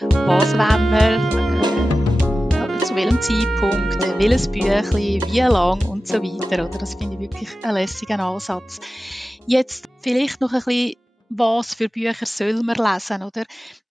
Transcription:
Already playing: G#3 C#4 F4 G#4 A#4
0.11 C#3 C#4, kick, closed hi-hat
0.26 C#3 D#4
0.40 cross-stick, closed hi-hat
0.70 C#2 F4, kick, closed hi-hat
1.00 kick, closed hi-hat
1.17 C#3
1.30 C#2 G#3 C#4 F4 A#4, closed hi-hat
1.47 D#2
1.61 G#3 C#4 F4 A#4, snare
1.77 C#2, high tom
1.91 C#2, mid tom
2.06 D2, floor tom
2.19 D#1 F#3 C#4 F4 G#4, kick, closed hi-hat
2.51 D#4, kick, closed hi-hat
2.69 F4
2.80 F#4, cross-stick, closed hi-hat
3.10 A#1 A#4, kick, closed hi-hat
3.28 A#1
3.40 closed hi-hat
3.70 F#1 F#3 C#4 F4 A#4, closed hi-hat
3.99 F#3 C#4 F4 F#4, cross-stick, closed hi-hat
4.09 G#4
4.18 F#1
4.31 D1, kick, cross-stick, closed hi-hat
4.60 D#1 F#3 C#4 F4 A#4, closed hi-hat
4.91 D#2, kick, closed hi-hat
5.08 D#2
5.20 cross-stick, closed hi-hat
5.50 D#1, kick, closed hi-hat
5.80 kick, closed hi-hat
6.10 F#3 C#4 F4 A#4, closed hi-hat
6.39 F#3 C#4 F4 G#4 F5, cross-stick, closed hi-hat
6.57 F1 F#5
6.71 C2 A#5, cross-stick, closed hi-hat
7.01 C#2 G#3 C#4 F4 A#4, kick, closed hi-hat
7.32 F#4, kick, closed hi-hat
7.50 G#4
7.61 A#4, cross-stick, closed hi-hat
7.91 G#2, kick, closed hi-hat
7.95 C#5
8.07 G#2
8.20 closed hi-hat
8.49 F2 G#3 C#4 F4 C#5, closed hi-hat
8.78 G#3 C#4 D#4 A#4, closed hi-hat
8.82 cross-stick
8.86 F4
8.97 F2
9.11 C2, kick, closed hi-hat
9.29 cross-stick
9.39 C#2 G#3 C#4 F4 G#4, closed hi-hat
9.71 C#3 F4, kick, closed hi-hat
9.86 C#3 F#4
10.01 G#4, cross-stick, closed hi-hat
10.30 C#2 F#4, kick, closed hi-hat
10.60 F4, kick, snare
10.88 G#3 C#4 F4 C5, high tom
11.07 high tom
11.18 G#3 C#4 F4 A#4, mid tom
11.36 D#2
11.50 C2, floor tom
11.65 floor tom

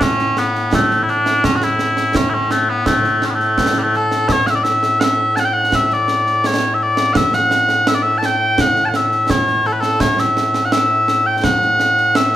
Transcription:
Already playing: A2
0.01 C#4, concert bass drum, snare
0.19 snare
0.37 B3, snare
0.55 snare
0.73 A3, concert bass drum, snare
0.91 snare
1.03 E4
1.08 D4, snare
1.26 snare
1.44 C#4, concert bass drum, snare
1.56 F#4
1.62 E4, snare
1.79 snare
1.97 snare
2.15 C#4, concert bass drum, snare
2.30 E4
2.34 C#4
2.51 A3, snare
2.70 B3
2.86 A3, concert bass drum, snare
3.04 snare
3.22 C#4, snare
3.30 B3
3.35 A3
3.40 snare
3.58 concert bass drum, snare
3.78 G3
3.83 A3
3.94 A4, snare
4.11 snare
4.29 C#5 E5, concert bass drum, snare
4.47 E5 F#5, snare
4.55 D5
4.63 E5, snare
4.83 snare
5.00 E5 F#5, snare
5.36 F#5 A5, snare
5.45 G5
5.53 F#5
5.72 E5, concert bass drum, snare
5.85 E5
5.90 D5, snare
6.08 snare
6.27 snare
6.44 C#5, snare
6.62 snare
6.74 E5
6.83 D5
6.97 snare
7.13 E5 F#5, concert bass drum, snare
7.33 F#5, snare
7.51 snare
7.69 snare
7.87 E5, snare
7.95 D5
8.02 E5
8.18 A5
8.23 G5, snare
8.58 F#5, concert bass drum, snare
8.76 snare
8.85 F#5 A5
8.94 E5, snare
9.12 snare
9.30 C#5, concert bass drum, snare
9.47 snare
9.65 A4, snare
9.73 B4
9.81 A4, snare
10.00 C#5, concert bass drum, snare
10.18 E5, snare
10.37 snare
10.54 snare
10.65 F#5
10.72 E5, snare
11.08 snare
11.26 G5
11.36 G5
11.44 F#5, concert bass drum, snare
11.62 snare
11.80 snare
11.98 snare
12.15 E5, snare

